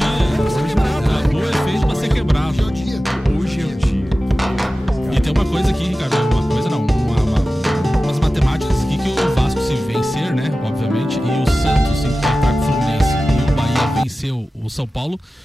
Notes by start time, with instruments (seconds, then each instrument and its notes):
Already playing: clean electric guitar A3 D5, impact
0.01 clean electric guitar D3, nylon-string guitar A4, clap
0.20 808-style bass D2, clean electric guitar A3, nylon-string guitar F4, kick
0.39 nylon-string guitar A4, clean electric guitar D5
0.49 808-style bass D3
0.58 clean electric guitar D4
0.77 808-style bass D2, clean electric guitar D3, nylon-string guitar G4, kick
0.96 clean electric guitar A3, nylon-string guitar F4
1.06 808-style bass D2, kick
1.15 clean electric guitar D5
1.25 808-style bass F2, kick
1.34 nylon-string guitar A#4, clean electric guitar D5
1.54 clean electric guitar D3, nylon-string guitar A4, clap
1.73 clean electric guitar A3, nylon-string guitar G4
1.82 808-style bass D3, kick
1.92 nylon-string guitar F4, clean electric guitar D5
2.11 808-style bass D2, clean electric guitar D4, kick
2.30 808-style bass C2, clean electric guitar C3, kick
2.49 clean electric guitar G3
2.59 808-style bass C2, kick
2.68 clean electric guitar C4
2.87 clean electric guitar C4
3.07 clean electric guitar C3, clap
3.26 808-style bass C2, clean electric guitar G3, kick
3.45 clean electric guitar C4
3.64 clean electric guitar A#3
3.83 808-style bass C2, clean electric guitar C3, kick
4.02 clean electric guitar G3
4.12 808-style bass C2, kick
4.21 clean electric guitar C4
4.31 808-style bass C2, kick
4.40 clean electric guitar C4, clap
4.59 clean electric guitar C3, clap
4.79 clean electric guitar G3
4.88 808-style bass C3, kick
4.98 clean electric guitar C4
5.17 808-style bass C2, clean electric guitar A#3, kick
5.36 808-style bass D2, clean electric guitar D3, nylon-string guitar F4, kick, closed hi-hat
5.45 closed hi-hat
5.55 clean electric guitar A3, nylon-string guitar G4, closed hi-hat
5.64 808-style bass D2, kick, closed hi-hat
5.74 clean electric guitar D5, closed hi-hat
5.84 closed hi-hat
5.93 nylon-string guitar F4, clean electric guitar D5, closed hi-hat
5.98 closed hi-hat
6.03 closed hi-hat
6.07 closed hi-hat
6.12 clean electric guitar D3, nylon-string guitar A4, clap, closed hi-hat
6.22 closed hi-hat
6.31 808-style bass D2, clean electric guitar A3, nylon-string guitar F4, kick, closed hi-hat
6.41 closed hi-hat
6.50 nylon-string guitar A4, clean electric guitar D5, closed hi-hat
6.60 808-style bass D3, closed hi-hat
6.70 clean electric guitar D4, closed hi-hat
6.89 808-style bass D2, clean electric guitar D3, nylon-string guitar G4, kick, closed hi-hat
6.98 closed hi-hat
7.08 clean electric guitar A3, nylon-string guitar F4, closed hi-hat
7.17 808-style bass D2, kick, closed hi-hat
7.27 clean electric guitar D5, closed hi-hat
7.36 808-style bass F2, kick, closed hi-hat
7.46 nylon-string guitar A#4, clean electric guitar D5, closed hi-hat, open hi-hat
7.51 closed hi-hat
7.55 closed hi-hat
7.60 closed hi-hat
7.65 clean electric guitar D3, nylon-string guitar A4, clap, closed hi-hat
7.75 closed hi-hat
7.84 clean electric guitar A3, nylon-string guitar G4, closed hi-hat
7.94 808-style bass D3, kick, closed hi-hat
8.03 nylon-string guitar F4, clean electric guitar D5, closed hi-hat
8.13 closed hi-hat
8.22 808-style bass D2, clean electric guitar D4, kick, closed hi-hat
8.41 808-style bass C2, clean electric guitar C3, nylon-string guitar G4, kick, closed hi-hat
8.51 closed hi-hat
8.61 clean electric guitar G3, nylon-string guitar A4, closed hi-hat
8.70 808-style bass C2, kick, closed hi-hat
8.80 clean electric guitar C4, closed hi-hat
8.89 closed hi-hat
8.99 clean electric guitar C4, nylon-string guitar G4, closed hi-hat
9.04 closed hi-hat
9.08 closed hi-hat
9.13 closed hi-hat
9.17 clean electric guitar C3, nylon-string guitar A#4, clap, closed hi-hat
9.27 closed hi-hat
9.37 808-style bass C2, clean electric guitar G3, nylon-string guitar G4, kick, closed hi-hat
9.46 closed hi-hat
9.56 clean electric guitar C4, nylon-string guitar A#4, closed hi-hat
9.66 closed hi-hat
9.75 clean electric guitar A#3, closed hi-hat
9.94 clean electric guitar C3, nylon-string guitar A4, swell
10.13 clean electric guitar G3, nylon-string guitar G4
10.33 clean electric guitar C4
10.52 clean electric guitar C4, nylon-string guitar C4
10.71 clean electric guitar C3
10.90 clean electric guitar G3, nylon-string guitar E4
11.09 clean electric guitar C4
11.28 clean electric guitar A#3, nylon-string guitar G4
11.47 808-style bass D2, clean electric guitar D3, analog synth pad D3 D4 A4 F5, nylon-string guitar F5, violin section F5, kick, closed hi-hat, impact
11.57 closed hi-hat
11.66 clean electric guitar A3, nylon-string guitar G5, closed hi-hat
11.76 808-style bass D2, kick, closed hi-hat
11.85 clean electric guitar D5, closed hi-hat
11.95 closed hi-hat
12.04 clean electric guitar D5, nylon-string guitar F5, closed hi-hat
12.09 closed hi-hat
12.14 closed hi-hat
12.19 closed hi-hat
12.24 clean electric guitar D3, nylon-string guitar A5, clap, closed hi-hat
12.33 closed hi-hat
12.43 808-style bass D2, clean electric guitar A3, nylon-string guitar F5, kick, closed hi-hat
12.52 closed hi-hat
12.62 clean electric guitar D5, nylon-string guitar A5, violin section A5, closed hi-hat
12.71 808-style bass D3, closed hi-hat
12.81 clean electric guitar D4, violin section G5, closed hi-hat
13.00 808-style bass D2, clean electric guitar D3, violin section F5, nylon-string guitar G5, kick, closed hi-hat
13.10 closed hi-hat
13.19 clean electric guitar A3, nylon-string guitar F5, closed hi-hat
13.29 808-style bass D2, kick, closed hi-hat
13.38 clean electric guitar D5, closed hi-hat
13.48 808-style bass F2, kick, closed hi-hat
13.57 clean electric guitar D5, nylon-string guitar A#5, closed hi-hat, open hi-hat
13.62 closed hi-hat
13.67 closed hi-hat
13.72 closed hi-hat
13.76 clean electric guitar D3, nylon-string guitar A5, clap, closed hi-hat
13.86 closed hi-hat
13.96 clean electric guitar A3, violin section G5, nylon-string guitar G5, closed hi-hat